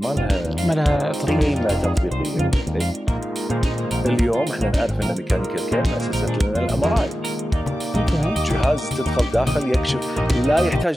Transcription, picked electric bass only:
0.17 F1
0.44 D#2
0.58 F2
0.86 F1
1.28 F2
1.69 F1
1.83 F2
2.11 C2
2.39 F2
2.67 D#2
2.80 F2
3.08 A#1
3.50 A#2
3.91 A#1
4.05 A#2
4.19 A#2
4.61 A#1
4.88 G#1
5.02 A#2
5.30 A#1
5.72 A#2
6.13 A#1
6.27 A#2
6.55 F2
6.69 A#1
6.83 F2
7.52 D#2
7.94 A#1
8.36 D#2
8.50 A#1
8.63 A#1
9.06 D#2
9.34 A#1
9.47 A#1
9.74 D#2
10.17 A#1
10.58 D#2
10.72 A#1

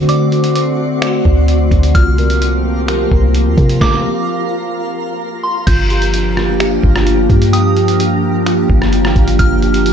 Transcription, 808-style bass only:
Already playing: D3
1.25 D2
1.71 D2
1.95 C2
3.11 C2
3.46 D#2
3.58 C3
5.67 G1
6.83 G1
7.30 G2
8.70 G1
9.16 G1
9.39 G1

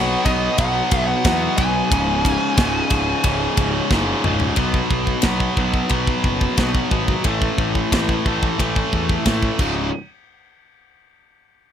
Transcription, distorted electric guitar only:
Already playing: B2 F#3 B3
0.25 B2 F#3 B3
0.59 B2 F#3 B3
1.25 B2 F#3 B3
1.59 B2 F#3 B3
1.91 C#2 G#2 C#3
2.57 C#2 G#2 C#3
2.90 C#2 G#2 C#3
3.24 C#2 G#2 C#3
3.91 C#2 G#2 C#3
4.24 C#2 G#2 C#3
4.57 B2 F#3 B3
5.24 B2 F#3 B3
5.57 B2 F#3 B3
5.89 B2 F#3 B3
6.58 B2 F#3 B3
6.91 B2 F#3 B3
7.25 A2 E3 A3
7.92 A2 E3 A3
8.27 A2 E3 A3
8.59 A2 E3 A3
9.26 A2 E3 A3
9.60 C#2 G#2 C#3

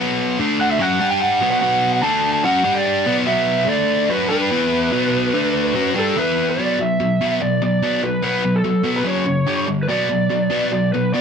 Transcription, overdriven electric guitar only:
Already playing: B2 F#3
0.00 B3
0.39 D3 A3 D4
0.79 F#3 C#4 F#4
1.00 G3 D4 G4
1.41 B2 F#3 B3
1.62 B2 F#3 B3
2.03 D3 A3 D4
2.44 F#3 C#4 F#4
2.64 G3 D4 G4
3.06 B2 F#3 B3
3.27 B2 F#3 B3
3.68 D3 A3 D4
4.10 F#3 C#4 F#4
4.30 G3 D4 G4
4.51 E3 B3 E4
4.92 B2 F#3 B3
5.34 D3 A3 D4
5.75 F#3 C#4 F#4
5.95 G3 D4 G4
6.16 E3 B3 E4
6.59 B2 F#3 B3
6.79 B2 F#3
7.00 B2 F#3
7.21 B2 F#3 B3
7.41 B2 F#3
7.62 B2 F#3
7.82 B2 F#3 B3
8.03 B2 F#3
8.22 B2 F#3 B3
8.44 B2 F#3
8.64 B2 F#3
8.84 B2 F#3 B3
9.04 F#2 C#3 F#3
9.26 F#2 C#3
9.47 G2 D3 G3
9.68 G2 D3
9.89 B2 F#3 B3
10.10 B2 F#3
10.30 B2 F#3
10.50 B2 F#3 B3
10.71 B2 F#3
10.94 B2 F#3
11.14 B2 F#3 B3

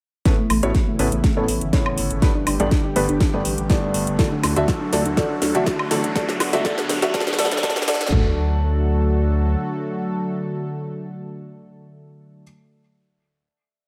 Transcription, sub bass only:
0.50 A1
0.63 A1
0.99 A1
1.12 A1
1.48 A1
1.61 G1
1.98 G1
2.11 G1
2.47 G1
2.60 A1
2.96 G1
3.09 G1
3.45 A1
3.58 A1
3.94 G1
4.07 G1
4.44 D2
4.56 D2
4.93 D2
5.06 D2
5.42 D2
5.55 A1
5.91 A1
6.04 A1
6.40 B1
6.53 C#2
6.89 B1
7.02 B1
7.39 B1
7.52 B1
7.88 B1
8.01 B1
8.12 D2

